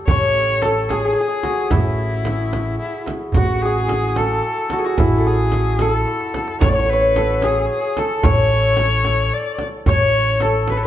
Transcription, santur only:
0.00 0.97 G4 medium
0.00 0.65 A4 medium
0.11 2.66 C#5 medium
0.65 0.97 A4 medium
0.91 0.99 G#4 medium
1.00 1.05 G#4 medium
1.05 1.12 G#4 medium
1.13 1.20 G#4 medium
1.20 1.28 G#4 medium
1.28 3.65 G#4 medium
1.43 3.37 F#4 medium
1.71 4.99 E4 medium
3.37 4.73 F#4 medium
3.65 4.24 G#4 medium
4.18 4.85 A4 medium
4.73 4.86 F#4 medium
4.79 5.24 G#4 medium
4.86 8.11 F#4 medium
4.99 8.47 E4 medium
5.18 5.33 A4 medium
5.27 5.87 G#4 medium
5.81 7.17 A4 medium
6.64 6.72 C#5 medium
6.73 6.79 C#5 medium
6.79 6.86 C#5 medium
6.86 6.93 C#5 medium
6.93 7.01 C#5 medium
7.01 8.24 C#5 medium
7.17 7.50 A4 medium
7.44 8.04 G#4 medium
7.98 10.44 A4 medium
8.24 9.88 C#5 medium
9.89 10.87 C#5 loud
10.44 10.87 A4 medium
10.72 10.79 B4 medium
10.79 10.85 B4 medium

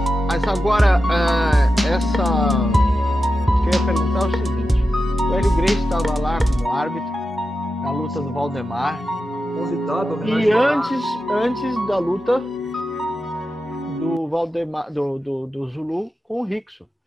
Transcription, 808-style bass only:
0.00 0.75 F#1 loud
0.79 1.50 A#1 loud
1.53 2.71 A#1 loud
2.74 3.45 C#2 loud
3.48 4.66 C#2 loud
4.70 5.40 D#1 loud
5.43 6.36 D#1 loud
6.40 6.64 D#1 loud

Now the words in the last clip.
Mas agora, é, essa que eu ia perguntar é o seguinte: o Hélio Grace estava lá como árbitro na luta Sim. do Valdemar. Convidado, E antes, antes da luta do Valdemar, do, do, do Zulu com o Rickson.